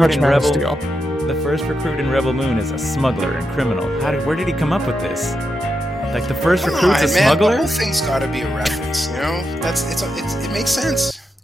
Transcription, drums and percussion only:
0.00 shaker medium
0.21 shaker soft
0.40 shaker medium
0.60 shaker soft
0.81 shaker medium
1.01 shaker soft
1.19 shaker medium
1.40 shaker soft
1.60 shaker medium
1.80 shaker medium
2.20 shaker medium
2.41 shaker medium
2.60 shaker soft
2.99 shaker soft
3.19 shaker medium
3.41 shaker medium
3.59 shaker soft
3.81 shaker soft
4.00 shaker medium
4.20 shaker soft
4.39 shaker medium
4.60 shaker soft
4.80 shaker medium
4.99 shaker medium
5.40 shaker medium
5.61 shaker medium
5.81 shaker soft
6.21 shaker soft
6.41 shaker medium
6.61 shaker medium
6.81 shaker soft
7.01 shaker soft
7.22 shaker medium
7.42 shaker soft
7.61 shaker medium
7.81 shaker soft
8.02 shaker medium
8.21 shaker soft
8.61 shaker medium
8.82 shaker medium
9.02 shaker soft
9.42 shaker soft
9.63 shaker medium
9.83 shaker medium
10.02 shaker soft
10.22 shaker soft
10.42 shaker medium
10.63 shaker soft
10.83 shaker medium
11.02 shaker soft

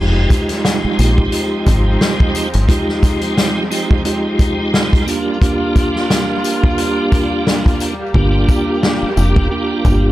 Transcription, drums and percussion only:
0.30 kick medium
0.30 closed hi-hat medium
0.30 tambourine medium
0.49 snare soft
0.49 closed hi-hat medium
0.65 snare loud
0.65 closed hi-hat loud
0.99 closed hi-hat medium
0.99 tambourine medium
1.18 kick loud
1.32 closed hi-hat medium
1.66 kick loud
1.66 closed hi-hat medium
1.66 tambourine soft
2.01 snare loud
2.01 closed hi-hat medium
2.20 kick loud
2.35 closed hi-hat medium
2.35 tambourine medium
2.53 closed hi-hat medium
2.69 kick loud
2.69 closed hi-hat medium
2.89 snare soft
3.03 kick medium
3.03 closed hi-hat medium
3.03 tambourine medium
3.21 closed hi-hat medium
3.37 snare loud
3.37 closed hi-hat loud
3.72 closed hi-hat medium
3.72 tambourine medium
3.91 kick loud
4.05 closed hi-hat medium
4.39 kick loud
4.39 closed hi-hat medium
4.39 tambourine soft
4.74 snare loud
4.74 closed hi-hat medium
4.93 kick loud
4.93 closed hi-hat medium
5.08 closed hi-hat medium
5.08 tambourine medium
5.42 kick loud
5.42 closed hi-hat loud
5.76 kick medium
5.76 closed hi-hat medium
5.76 tambourine medium
5.96 snare soft
6.10 snare loud
6.10 closed hi-hat loud
6.44 closed hi-hat medium
6.44 tambourine medium
6.64 kick loud
6.78 closed hi-hat medium
7.12 kick loud
7.12 closed hi-hat medium
7.12 tambourine soft
7.47 snare loud
7.47 closed hi-hat medium
7.66 kick loud
7.66 closed hi-hat medium
7.80 closed hi-hat medium
7.80 tambourine medium
8.14 kick loud
8.49 kick medium
8.49 tambourine medium
8.83 snare loud
9.17 tambourine medium
9.36 kick loud
9.85 kick loud
9.85 tambourine soft

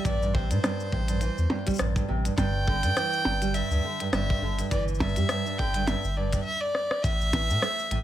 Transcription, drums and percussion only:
0.05 kick loud
0.05 closed hi-hat soft
0.05 cabasa soft
0.22 cabasa soft
0.35 kick medium
0.51 closed hi-hat medium
0.51 cabasa medium
0.64 cross-stick medium
0.64 closed hi-hat soft
0.64 percussion blips medium
0.64 cabasa medium
0.80 cabasa soft
0.93 kick medium
1.08 closed hi-hat medium
1.08 cabasa medium
1.21 closed hi-hat soft
1.21 cabasa medium
1.38 cabasa soft
1.50 percussion blips medium
1.67 kick soft
1.67 closed hi-hat medium
1.67 cabasa soft
1.69 cabasa soft
1.74 cabasa soft
1.76 cabasa soft
1.78 cross-stick medium
1.78 closed hi-hat soft
1.78 cabasa soft
1.80 cabasa soft
1.96 kick medium
1.96 cabasa soft
2.25 closed hi-hat medium
2.25 cabasa medium
2.38 kick loud
2.38 closed hi-hat soft
2.38 percussion blips medium
2.38 cabasa medium
2.68 kick medium
2.83 closed hi-hat medium
2.83 cabasa medium
2.97 cross-stick loud
2.97 closed hi-hat soft
2.97 cabasa medium
3.13 cabasa soft
3.25 percussion blips medium
3.42 closed hi-hat medium
3.42 cabasa medium
3.54 closed hi-hat soft
3.54 cabasa medium
3.71 cabasa soft
4.00 closed hi-hat medium
4.13 cross-stick medium
4.13 closed hi-hat soft
4.13 percussion blips medium
4.13 cabasa soft
4.30 kick loud
4.59 closed hi-hat medium
4.59 cabasa medium
4.71 kick loud
4.71 closed hi-hat soft
4.71 cabasa medium
4.88 cabasa soft
4.94 cabasa soft
5.00 kick loud
5.00 percussion blips medium
5.00 cabasa soft
5.09 cabasa soft
5.16 closed hi-hat medium
5.16 cabasa medium
5.29 cross-stick medium
5.29 closed hi-hat soft
5.29 cabasa soft
5.46 cabasa soft
5.59 kick medium
5.74 closed hi-hat medium
5.74 cabasa medium
5.87 closed hi-hat soft
5.87 percussion blips medium
5.87 cabasa medium
6.05 cabasa soft
6.33 kick medium
6.33 closed hi-hat medium
6.33 cabasa medium
6.75 cross-stick medium
6.91 cross-stick medium
7.04 kick loud
7.04 cabasa medium
7.21 cabasa soft
7.33 kick loud
7.33 closed hi-hat medium
7.33 percussion blips medium
7.50 cabasa medium
7.62 cross-stick loud
7.62 cabasa medium
7.79 cabasa soft
7.91 closed hi-hat medium

